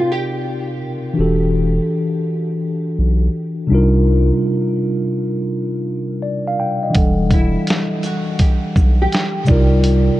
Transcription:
0.00 0.76 C3 medium
0.00 0.76 C4 medium
0.00 0.78 D#4 medium
0.00 0.12 F4 medium
0.00 0.78 F4 medium
0.00 0.79 A#4 medium
0.00 0.77 D5 medium
0.12 0.67 G4 medium
1.14 3.64 E3 medium
1.14 3.65 D4 medium
1.14 3.66 F#4 medium
1.19 1.79 E1 loud
1.19 3.67 G4 medium
1.19 3.68 A4 medium
2.99 3.29 B1 loud
3.67 6.54 C3 medium
3.67 6.54 G3 medium
3.67 6.55 D4 medium
3.71 4.32 C2 loud
3.71 6.56 D#4 medium
3.71 6.57 F4 medium
3.71 6.58 A#4 medium
6.22 6.45 D5 medium
6.47 6.59 F5 medium
6.60 6.82 G5 medium
6.83 7.18 D#5 medium
6.90 9.42 E3 medium
6.90 9.43 D4 medium
6.90 9.44 F#5 medium
6.95 7.57 E1 loud
6.95 9.45 G3 medium
6.95 9.45 A4 medium
6.95 kick loud
6.95 closed hi-hat medium
7.31 8.05 E4 medium
7.31 kick medium
7.31 closed hi-hat soft
7.31 shaker soft
7.67 snare loud
7.67 closed hi-hat medium
8.03 8.41 F#4 medium
8.03 closed hi-hat soft
8.03 shaker soft
8.39 8.97 G4 medium
8.39 kick medium
8.39 closed hi-hat medium
8.76 9.07 B1 loud
8.76 kick medium
8.76 shaker soft
9.02 9.82 G4 medium
9.13 snare loud
9.13 closed hi-hat medium
9.45 10.20 C3 medium
9.45 10.20 G3 medium
9.45 10.20 D5 medium
9.45 kick loud
9.45 shaker soft
9.49 10.10 C2 loud
9.49 10.20 D#4 medium
9.49 10.20 F4 medium
9.49 10.20 A#4 medium
9.84 closed hi-hat medium

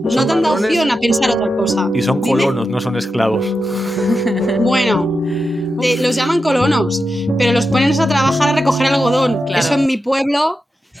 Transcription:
0.04 0.99 A3 medium
0.04 0.99 G4 medium
0.04 1.00 A#4 medium
0.04 1.00 C#5 medium
1.09 1.25 A3 medium
1.09 1.26 G4 medium
1.09 1.26 A#4 medium
1.09 1.26 C#5 medium
1.26 1.68 A3 medium
1.26 1.69 G4 medium
1.26 1.69 A#4 medium
1.26 1.70 C#5 loud
1.68 3.20 G3 medium
1.68 3.20 D4 medium
1.68 3.20 F#4 medium
1.68 3.21 B4 loud
3.33 3.91 G3 medium
3.33 3.92 F#4 medium
3.33 3.92 A4 medium
3.33 3.92 B4 medium
3.96 4.34 G3 medium
3.96 4.34 F#4 medium
3.96 4.35 A4 medium
3.96 4.35 B4 medium
4.39 4.97 G3 medium
4.39 4.95 F#4 medium
4.39 4.98 A4 medium
4.39 4.46 C5 medium
4.48 5.02 D5 medium
4.94 6.47 E3 medium
4.94 6.47 D4 medium
4.94 6.48 F#4 medium
4.94 6.48 G4 medium
6.61 7.19 A2 medium
6.61 7.20 G3 medium
6.61 7.20 C#4 medium
6.61 7.21 A#4 medium
7.27 7.63 A2 medium
7.27 7.64 G3 medium
7.27 7.64 C#4 medium
7.27 7.65 C#5 medium
7.70 8.27 A2 medium
7.70 8.27 G3 medium
7.70 8.28 C#4 medium
7.70 8.28 C#5 medium
8.26 9.77 D3 medium
8.26 9.77 C4 medium
8.26 9.78 F4 medium
8.26 8.91 E5 medium
8.68 8.90 A5 medium
8.92 9.08 E5 medium
9.08 9.31 F5 medium
9.34 9.86 D5 medium

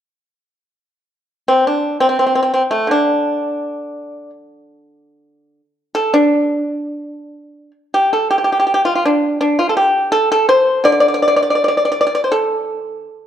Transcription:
1.48 1.66 C4 medium
1.67 1.96 D4 medium
2.00 2.08 C4 medium
2.09 2.17 C4 soft
2.19 2.25 C4 soft
2.27 2.34 C4 soft
2.35 2.41 C4 soft
2.43 2.52 C4 soft
2.54 2.62 C4 medium
2.71 2.89 A3 medium
2.87 5.60 D3 soft
2.87 4.30 D4 medium
5.95 6.12 A4 medium
6.14 7.71 D4 medium
7.94 8.10 G4 medium
8.13 8.29 A4 medium
8.31 8.37 G4 medium
8.38 8.43 G4 soft
8.44 8.51 G4 soft
8.52 8.58 G4 soft
8.60 8.65 G4 soft
8.67 8.73 G4 soft
8.74 8.81 G4 medium
8.85 8.94 F4 medium
8.95 9.03 F4 soft
9.05 9.38 D4 medium
9.41 9.57 D4 medium
9.59 9.69 F4 medium
9.69 9.76 A4 soft
9.77 10.10 G4 medium
10.12 10.29 A4 medium
10.32 10.48 A4 medium
10.49 10.82 C5 medium
10.84 13.08 D3 medium
10.84 10.91 D5 medium
10.92 10.99 D5 medium
11.00 11.06 D5 medium
11.08 11.13 D5 medium
11.14 11.20 D5 medium
11.22 11.27 D5 medium
11.28 11.34 D5 medium
11.36 11.41 D5 medium
11.43 11.49 D5 medium
11.50 11.54 D5 medium
11.55 11.62 D5 medium
11.64 11.67 D5 medium
11.68 11.76 D5 medium
11.77 11.84 D5 soft
11.85 11.90 D5 medium
11.92 11.99 D5 medium
12.01 12.05 D5 medium
12.07 12.14 D5 medium
12.15 12.22 D5 medium
12.24 12.31 C5 soft
12.32 13.26 A4 medium

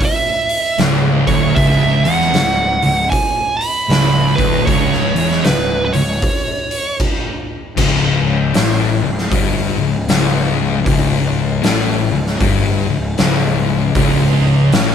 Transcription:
0.01 kick loud
0.01 open hi-hat medium
0.05 0.77 E5 medium
0.49 open hi-hat medium
0.78 1.24 C#1 loud
0.78 1.26 C#2 loud
0.78 snare loud
0.78 open hi-hat medium
1.27 1.55 D1 loud
1.27 1.56 D2 loud
1.27 1.55 C#5 medium
1.27 kick loud
1.27 open hi-hat medium
1.55 2.02 C#1 loud
1.55 2.04 C#2 loud
1.55 2.06 E5 medium
1.55 kick loud
1.55 open hi-hat medium
2.04 2.32 E1 loud
2.04 2.34 E2 loud
2.04 3.08 F#5 loud
2.04 open hi-hat medium
2.21 snare soft
2.34 2.80 C#1 medium
2.34 2.73 C#2 medium
2.34 snare loud
2.34 open hi-hat medium
2.82 3.10 C#1 medium
2.82 3.06 C#2 medium
2.82 open hi-hat medium
3.10 3.61 G#5 loud
3.10 kick loud
3.10 open hi-hat medium
3.57 4.39 B5 loud
3.61 open hi-hat medium
3.89 4.35 C#1 loud
3.89 4.37 C#2 loud
3.89 snare loud
3.89 open hi-hat medium
4.36 4.65 D1 medium
4.36 4.66 D2 loud
4.36 4.67 B4 medium
4.36 kick loud
4.36 open hi-hat medium
4.65 5.13 C#1 loud
4.65 5.14 C#2 loud
4.65 5.46 C#5 medium
4.65 kick loud
4.65 open hi-hat medium
4.93 snare soft
5.15 5.43 E1 medium
5.15 5.44 E2 loud
5.15 open hi-hat medium
5.32 snare soft
5.44 5.90 C#1 medium
5.44 5.84 C#2 medium
5.44 5.84 B4 medium
5.44 snare loud
5.44 open hi-hat medium
5.85 5.94 B4 medium
5.93 6.21 C#1 medium
5.93 6.17 C#2 medium
5.93 6.96 C#5 medium
5.93 open hi-hat medium
6.22 kick loud
6.22 open hi-hat medium
6.71 open hi-hat medium
7.00 kick loud
7.00 crash medium
7.77 8.51 C#1 loud
7.77 8.53 C#2 loud
7.77 kick loud
7.77 crash loud
8.54 9.00 A1 medium
8.54 9.01 A2 loud
8.54 snare loud
8.54 open hi-hat medium
9.03 9.30 C#1 medium
9.03 9.26 C#2 medium
9.18 snare soft
9.31 9.77 G1 loud
9.31 9.79 G2 loud
9.31 kick loud
9.31 open hi-hat medium
9.80 10.07 C#1 medium
9.80 10.03 C#2 medium
10.09 10.82 C#1 loud
10.09 10.84 C#2 loud
10.09 snare loud
10.09 open hi-hat medium
10.85 11.60 C#1 loud
10.85 11.62 C#2 loud
10.85 kick loud
10.85 open hi-hat medium
11.63 12.09 A1 loud
11.63 12.10 A2 loud
11.63 snare loud
11.63 open hi-hat medium
12.11 12.39 C#1 medium
12.11 12.35 C#2 medium
12.27 snare soft
12.40 12.86 G1 loud
12.40 12.88 G2 loud
12.40 kick loud
12.40 open hi-hat medium
12.89 13.16 C#1 medium
12.89 13.13 C#2 medium
13.18 13.92 C#1 loud
13.18 13.95 C#2 loud
13.18 snare loud
13.18 open hi-hat medium
13.95 14.69 C#1 loud
13.95 14.72 C#2 loud
13.95 kick loud
13.95 open hi-hat medium
14.72 14.94 A1 loud
14.72 14.94 A2 loud
14.72 snare loud
14.72 open hi-hat medium

